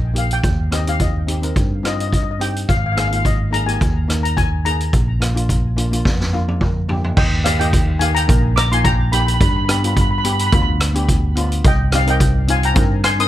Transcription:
Already playing: fingered electric bass A#1, steel pan D#5
0.13 steel pan A#3 D#4 G4, closed hi-hat
0.18 steel pan F5
0.31 steel pan G5, closed hi-hat
0.43 fingered electric bass D#2, kick, closed hi-hat
0.71 steel pan C4 D#4 G4 D#5, cross-stick, closed hi-hat
0.87 steel pan C4 D#4 G4 F5, closed hi-hat
1.00 steel pan D#5, kick, closed hi-hat
1.27 steel pan C4 D#4 G4, closed hi-hat
1.42 steel pan C4 D#4 A#4, closed hi-hat
1.56 fingered electric bass G2, kick, closed hi-hat
1.83 steel pan C4 D#4 F4 D#5, cross-stick, closed hi-hat
1.94 steel pan D#5
2.00 steel pan D#5, closed hi-hat
2.08 steel pan D#5
2.13 steel pan D#5, kick, closed hi-hat
2.23 steel pan D#5
2.31 steel pan D#5
2.40 steel pan C4 D#4 G4 G5, closed hi-hat
2.56 closed hi-hat
2.69 fingered electric bass G#1, steel pan F5, kick, closed hi-hat
2.77 steel pan F5
2.86 steel pan F5
2.92 steel pan A#3 F5
2.96 steel pan D#4 G#4 F5, cross-stick, closed hi-hat
3.08 steel pan A#3 D#4 F5
3.12 steel pan F4 F5, closed hi-hat
3.25 steel pan D#5, kick, closed hi-hat
3.51 steel pan A#3 D#4 G#4 A#5, closed hi-hat
3.66 steel pan A#3 D#4 G4 G#5, closed hi-hat
3.81 fingered electric bass D#2, kick, closed hi-hat
4.08 steel pan A#3 D#4 A#4, cross-stick, closed hi-hat
4.23 steel pan A#5, closed hi-hat
4.37 steel pan G#5, kick, closed hi-hat
4.65 steel pan A#3 D#4 G#4 A#5, closed hi-hat
4.80 closed hi-hat
4.93 fingered electric bass A#1, kick, closed hi-hat
5.20 steel pan A#3 D4 F4, cross-stick, closed hi-hat
5.35 steel pan A#3 D4 F4, closed hi-hat
5.49 kick, closed hi-hat
5.76 steel pan A#3 D4 F4, closed hi-hat
5.91 steel pan A#3 D4 F4, closed hi-hat
6.05 fingered electric bass F2, kick, snare
6.21 snare
6.32 steel pan A#3 D4 F4 F5
6.48 steel pan D5, high tom
6.61 steel pan A#4, kick, mid tom
6.88 steel pan A#3 D4 G4, floor tom
7.04 floor tom
7.17 fingered electric bass D#2, steel pan D#5 G5, kick, crash
7.44 steel pan A#3 D#4 G4 D5 F5, cross-stick, closed hi-hat
7.60 steel pan A#3 D#4 G4 D#5 G5, closed hi-hat
7.73 kick, closed hi-hat
7.99 steel pan A#3 D#4 G4 F5 G#5, closed hi-hat
8.15 steel pan G5 A#5, closed hi-hat
8.27 fingered electric bass A#1, steel pan A#3 D#4 A#4, kick, closed hi-hat
8.56 steel pan A#5 D6, cross-stick, closed hi-hat
8.71 steel pan A#3 D#4 F4 G#5 C6, closed hi-hat
8.84 steel pan G5 A#5, kick, closed hi-hat
9.12 steel pan A#3 D#4 G4 G5 B5, closed hi-hat
9.20 steel pan B5
9.27 steel pan B5, closed hi-hat
9.34 steel pan B5
9.41 fingered electric bass G2, steel pan B5, kick, closed hi-hat
9.49 steel pan B5
9.56 steel pan B5
9.65 steel pan B3 D4 B5, cross-stick, closed hi-hat
9.69 steel pan G4 B5
9.79 steel pan B3 B5
9.84 steel pan D4 F4 B5, closed hi-hat
9.93 steel pan B5, kick, closed hi-hat
10.01 steel pan B5
10.11 steel pan B5
10.18 steel pan B5
10.24 steel pan B3 D4 G4 B5, closed hi-hat
10.32 steel pan B5
10.39 steel pan B5, closed hi-hat
10.47 steel pan B5
10.52 fingered electric bass D2, steel pan B3 D4 F4 B5, kick, closed hi-hat
10.62 steel pan B5
10.80 cross-stick, closed hi-hat
10.94 steel pan B3 D4 G4, closed hi-hat
11.09 kick, closed hi-hat
11.35 steel pan B3 D4 F4, closed hi-hat
11.52 closed hi-hat
11.64 fingered electric bass C2, steel pan D#5 G5, kick, closed hi-hat
11.92 steel pan C4 D#4 G4 D5 F5, cross-stick, closed hi-hat
12.06 steel pan C4 D#4 A#4 D#5, closed hi-hat
12.10 steel pan G5
12.20 kick, closed hi-hat
12.47 steel pan C4 D#4 F4 F5 G#5, closed hi-hat
12.63 steel pan G5 A#5, closed hi-hat
12.74 fingered electric bass G2, steel pan C4 D#4 A#4, kick, closed hi-hat
13.04 steel pan G#5 C6, cross-stick, closed hi-hat
13.19 steel pan C4 D#4 A#4 C6 D#6, closed hi-hat

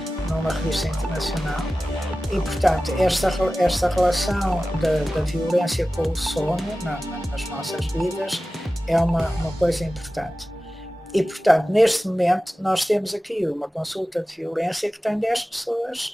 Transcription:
Already playing: string section G3 D4 A4 D5, ambient pad A#3 D4 G5
0.06 closed hi-hat, ride
0.18 detuned saw bass G1
0.28 kick, closed hi-hat
0.50 closed hi-hat, ride
0.61 detuned saw bass G1
0.72 brass ensemble G3 D4 G4, closed hi-hat
0.83 wobble bass G1, kick, closed hi-hat
0.93 closed hi-hat, ride
1.05 low woodblock
1.15 brass ensemble G3 D4 G4, closed hi-hat
1.26 wobble bass F1, low woodblock
1.37 snare, closed hi-hat, ride
1.48 closed hi-hat
1.59 snare, closed hi-hat
1.70 wobble bass D2, kick
1.80 closed hi-hat, ride
2.02 closed hi-hat
2.13 detuned saw bass D2, low woodblock
2.24 wobble bass G1, kick, closed hi-hat, ride
2.46 detuned saw bass D2, brass ensemble G3 D4 G4, closed hi-hat
2.57 kick, closed hi-hat
2.67 closed hi-hat, ride
2.78 low woodblock
2.89 brass ensemble G3 D4 G4, closed hi-hat
3.00 low woodblock
3.11 detuned saw bass F1, snare, closed hi-hat, ride
3.22 closed hi-hat
3.33 closed hi-hat
3.54 closed hi-hat, ride
3.65 detuned saw bass G1
3.76 kick, closed hi-hat
3.98 closed hi-hat, ride
4.09 detuned saw bass G1
4.20 brass ensemble G3 D4 G4, closed hi-hat
4.31 wobble bass G1, kick, closed hi-hat
4.41 closed hi-hat, ride
4.52 low woodblock
4.63 closed hi-hat
4.74 detuned saw bass G1, low woodblock
4.85 snare, closed hi-hat, ride
4.96 closed hi-hat
5.06 wobble bass A1, brass ensemble G3 D4 G4, snare, closed hi-hat
5.18 kick
5.28 closed hi-hat, ride
5.50 closed hi-hat, low woodblock
5.61 low woodblock
5.72 string section G2 G3 A4 A#4, ambient pad D4, kick, closed hi-hat, sub drop
5.81 ambient pad A#3
5.92 brass ensemble G3 D4 G4, ambient pad G5, closed hi-hat
6.05 kick, closed hi-hat
6.15 closed hi-hat
6.26 low woodblock
6.37 brass ensemble G3 D4 G4, closed hi-hat
6.48 low woodblock
6.59 ambient pad A5, snare, closed hi-hat
6.70 closed hi-hat
6.80 closed hi-hat
7.02 closed hi-hat
7.24 kick, closed hi-hat
7.46 closed hi-hat
7.67 brass ensemble G3 D4 G4, closed hi-hat
7.78 kick, closed hi-hat
7.89 closed hi-hat
8.00 low woodblock
8.11 brass ensemble G3 D4 G4, closed hi-hat
8.22 low woodblock
8.33 snare, closed hi-hat
8.44 closed hi-hat
8.54 snare, closed hi-hat
8.65 kick
8.76 closed hi-hat
8.98 kick, closed hi-hat, low woodblock
9.09 low woodblock
9.20 wobble bass G1, brass ensemble G3 D4 G4, string section G3 D4 A4 A#4, ambient pad D4, kick, floor tom, crash, impact
9.26 ambient pad A#4
9.33 ambient pad G5
9.39 ambient pad A5

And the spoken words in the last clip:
numa revista internacional, e, portanto, esta, esta relação da, da violência com o sono na, na, nas nossas vidas é uma, uma coisa importante. E, portanto, neste momento, nós temos aqui uma consulta de violência que tem 10 pessoas